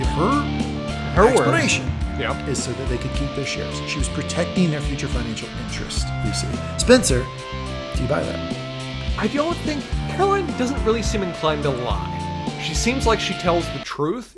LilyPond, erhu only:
\new Staff \with { instrumentName = "Erhu" } { \time 7/8 \key d \minor \tempo 4 = 106 a''16 f''8 g''8 d''16 f''8 f''4 r8 | f''4 e''8 d''4. c''8 | d''2 r4. | f''4 e''8 d''8 c''8 c''8 d''8 |
e''2. r8 | g''4 f''8 e''4. d''8 | a''4 g''8 f''4. e''8 | }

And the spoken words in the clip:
her In her words. explanation Yeah. is so that they could keep their shares. She was protecting their future financial interest, you see. Spencer, do you buy that? I don't think Caroline doesn't really seem inclined to lie. She seems like she tells the truth.